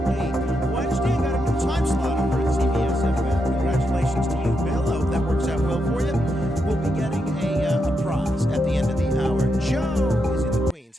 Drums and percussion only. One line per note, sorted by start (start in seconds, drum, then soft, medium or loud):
0.06 cabasa soft
0.20 cabasa soft
0.20 low woodblock medium
0.34 cabasa medium
0.48 cabasa soft
0.62 cabasa soft
0.76 cabasa soft
0.76 low woodblock soft
0.90 cabasa medium
1.04 cabasa soft
1.19 cabasa soft
1.19 low woodblock medium
1.33 cabasa soft
1.47 cabasa medium
1.61 cabasa soft
1.75 cabasa soft
1.75 low woodblock soft
1.89 cabasa soft
2.03 cabasa medium
2.17 cabasa soft
2.17 low woodblock medium
2.32 cabasa soft
2.46 cabasa soft
2.60 cabasa medium
2.74 cabasa soft
2.74 low woodblock soft
2.88 cabasa soft
3.02 cabasa soft
3.17 cabasa medium
3.17 low woodblock medium
3.31 cabasa soft
3.45 cabasa soft
3.59 cabasa soft
3.73 cabasa medium
3.73 low woodblock soft
3.87 cabasa soft
4.01 cabasa soft
4.16 cabasa soft
4.16 low woodblock medium
4.30 cabasa medium
4.44 cabasa soft
4.58 cabasa soft
4.72 cabasa soft
4.72 low woodblock soft
4.86 cabasa medium
5.01 cabasa soft
5.15 cabasa soft
5.15 low woodblock medium
5.29 cabasa soft
5.43 cabasa medium
5.57 cabasa soft
5.71 cabasa soft
5.71 low woodblock soft
5.86 cabasa soft
6.00 cabasa medium
6.14 cabasa soft
6.14 low woodblock medium
6.28 cabasa soft
6.42 cabasa soft
6.56 cabasa medium
6.70 cabasa soft
6.70 low woodblock soft
6.84 cabasa soft
6.98 cabasa soft
7.13 cabasa medium
7.13 low woodblock medium
7.27 cabasa soft
7.41 cabasa soft
7.55 cabasa soft
7.69 cabasa medium
7.83 cabasa soft
7.83 low woodblock soft
7.97 cabasa soft
8.12 cabasa soft
8.26 cabasa medium
8.26 low woodblock medium
8.40 cabasa soft
8.54 cabasa soft
8.69 cabasa soft
8.83 cabasa medium
8.83 low woodblock soft
8.97 cabasa soft
9.11 cabasa soft
9.25 cabasa soft
9.25 low woodblock medium
9.39 cabasa medium
9.53 cabasa soft
9.68 cabasa medium
9.82 cabasa soft
9.82 low woodblock soft
9.96 cabasa medium
10.10 cabasa medium
10.24 cabasa soft
10.24 low woodblock medium
10.39 cabasa soft
10.53 cabasa medium
10.67 cabasa medium